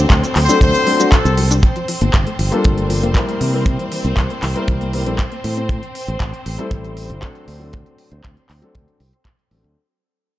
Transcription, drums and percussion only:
0.10 kick medium
0.10 clap loud
0.10 closed hi-hat loud
0.10 cabasa medium
0.24 closed hi-hat soft
0.24 cabasa soft
0.35 clap medium
0.35 open hi-hat loud
0.49 closed hi-hat soft
0.49 cabasa medium
0.61 kick loud
0.61 closed hi-hat loud
0.61 cabasa medium
0.74 closed hi-hat soft
0.74 cabasa soft
0.87 open hi-hat loud
1.00 closed hi-hat soft
1.00 cabasa medium
1.12 kick loud
1.12 clap loud
1.12 closed hi-hat loud
1.12 cabasa medium
1.25 closed hi-hat soft
1.25 cabasa soft
1.38 open hi-hat loud
1.51 closed hi-hat soft
1.51 cabasa medium
1.63 kick loud
1.63 closed hi-hat medium
1.76 closed hi-hat soft
1.88 open hi-hat loud
2.01 closed hi-hat soft
2.14 kick loud
2.14 clap loud
2.14 closed hi-hat medium
2.27 closed hi-hat soft
2.39 open hi-hat loud
2.52 closed hi-hat soft
2.64 kick loud
2.64 closed hi-hat medium
2.78 closed hi-hat soft
2.90 open hi-hat loud
3.03 closed hi-hat soft
3.15 kick loud
3.15 clap loud
3.15 closed hi-hat medium
3.29 closed hi-hat soft
3.41 open hi-hat loud
3.66 kick loud
3.66 closed hi-hat medium
3.79 closed hi-hat soft
3.92 open hi-hat loud
4.05 closed hi-hat soft
4.17 kick loud
4.17 clap loud
4.17 closed hi-hat medium
4.30 closed hi-hat soft
4.42 clap medium
4.42 open hi-hat loud
4.56 closed hi-hat soft
4.68 kick loud
4.68 closed hi-hat medium
4.81 closed hi-hat soft
4.93 open hi-hat loud
5.06 closed hi-hat soft
5.19 kick loud
5.19 clap loud
5.19 closed hi-hat medium
5.32 closed hi-hat soft
5.44 open hi-hat loud
5.57 closed hi-hat soft
5.69 kick loud
5.69 closed hi-hat medium
5.83 closed hi-hat soft
5.95 open hi-hat loud
6.08 closed hi-hat soft
6.20 kick loud
6.20 clap loud
6.20 closed hi-hat medium
6.34 closed hi-hat soft
6.46 open hi-hat loud
6.59 closed hi-hat soft
6.71 kick loud
6.71 closed hi-hat medium
6.85 closed hi-hat soft
6.97 open hi-hat loud
7.10 closed hi-hat soft
7.22 kick loud
7.22 clap loud
7.22 closed hi-hat medium
7.35 closed hi-hat soft
7.48 open hi-hat loud
7.73 kick loud
7.73 closed hi-hat medium
7.86 closed hi-hat soft
7.98 open hi-hat loud
8.12 closed hi-hat soft
8.24 kick loud
8.24 clap loud
8.24 closed hi-hat medium
8.37 closed hi-hat soft
8.49 clap medium
8.49 open hi-hat loud
8.63 closed hi-hat soft
8.75 kick loud
8.75 closed hi-hat medium
8.88 closed hi-hat soft
9.00 open hi-hat medium
9.13 closed hi-hat soft
9.25 kick loud
9.25 clap loud
9.25 closed hi-hat medium
9.39 closed hi-hat soft
9.51 open hi-hat loud
9.64 closed hi-hat soft

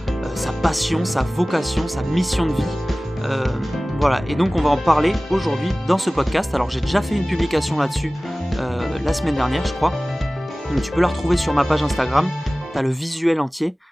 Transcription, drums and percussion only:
0.08 kick loud
0.08 closed hi-hat medium
0.23 closed hi-hat medium
0.35 open hi-hat medium
0.35 muted conga soft
0.52 closed hi-hat soft
0.64 kick loud
0.64 snare loud
0.64 clap medium
0.64 closed hi-hat medium
0.64 high conga medium
0.80 closed hi-hat medium
0.92 open hi-hat medium
0.92 muted conga medium
1.08 closed hi-hat medium
1.08 low conga medium
1.20 kick loud
1.20 closed hi-hat medium
1.20 low conga medium
1.35 closed hi-hat soft
1.48 open hi-hat medium
1.48 muted conga medium
1.64 closed hi-hat soft
1.76 kick loud
1.76 snare loud
1.76 clap medium
1.76 closed hi-hat medium
1.76 high conga medium
1.91 closed hi-hat soft
2.04 open hi-hat medium
2.04 high conga medium
2.20 closed hi-hat medium
2.33 kick loud
2.33 closed hi-hat medium
2.49 closed hi-hat medium
2.60 open hi-hat medium
2.60 muted conga soft
2.78 closed hi-hat soft
2.88 kick loud
2.88 snare loud
2.88 clap medium
2.88 closed hi-hat medium
2.88 high conga medium
3.04 closed hi-hat medium
3.17 open hi-hat medium
3.17 muted conga medium
3.17 low conga medium
3.34 closed hi-hat medium
3.45 kick loud
3.45 snare medium
3.62 snare medium
3.73 high tom medium
3.73 muted conga medium
3.89 high tom medium
4.01 kick loud
4.01 clap medium
4.01 mid tom medium
4.01 high conga medium
4.17 mid tom medium
4.29 floor tom loud
4.29 high conga medium
4.46 floor tom loud
4.58 kick loud
4.58 crash medium
4.85 open hi-hat medium
4.85 muted conga soft
5.14 kick loud
5.14 snare loud
5.14 closed hi-hat medium
5.14 high conga medium
5.42 open hi-hat medium
5.42 muted conga medium
5.57 low conga medium
5.70 kick loud
5.70 closed hi-hat medium
5.70 low conga medium
5.88 snare soft
5.98 open hi-hat medium
5.98 muted conga medium
6.26 kick loud
6.26 snare loud
6.26 closed hi-hat medium
6.26 high conga medium
6.54 open hi-hat medium
6.54 high conga medium
6.83 kick loud
6.83 closed hi-hat medium
7.10 open hi-hat medium
7.39 kick loud
7.39 snare loud
7.39 closed hi-hat medium
7.39 high conga medium
7.67 open hi-hat medium
7.67 muted conga medium
7.67 low conga medium
7.96 kick loud
7.96 closed hi-hat medium
8.13 snare soft
8.23 open hi-hat medium
8.23 muted conga medium
8.51 kick loud
8.51 snare loud
8.51 closed hi-hat medium
8.51 high conga medium
8.79 open hi-hat medium
8.79 high conga medium
9.08 kick loud
9.08 closed hi-hat medium
9.35 open hi-hat medium
9.35 muted conga soft
9.64 kick loud
9.64 snare loud
9.64 closed hi-hat medium
9.64 high conga medium
9.92 open hi-hat medium
9.92 muted conga medium
10.08 low conga medium
10.20 kick loud
10.20 closed hi-hat medium
10.20 low conga medium
10.48 open hi-hat medium
10.48 muted conga medium
10.76 kick loud
10.76 snare loud
10.76 closed hi-hat medium
10.76 high conga medium
11.04 open hi-hat medium
11.04 high conga medium
11.34 kick loud
11.34 closed hi-hat medium
11.61 open hi-hat medium
11.61 muted conga soft
11.90 kick loud
11.90 snare loud
11.90 closed hi-hat medium
11.90 high conga medium
12.18 open hi-hat medium
12.18 muted conga medium
12.18 low conga medium
12.46 kick loud
12.46 closed hi-hat medium
12.46 low conga medium
12.75 open hi-hat medium
12.75 muted conga medium

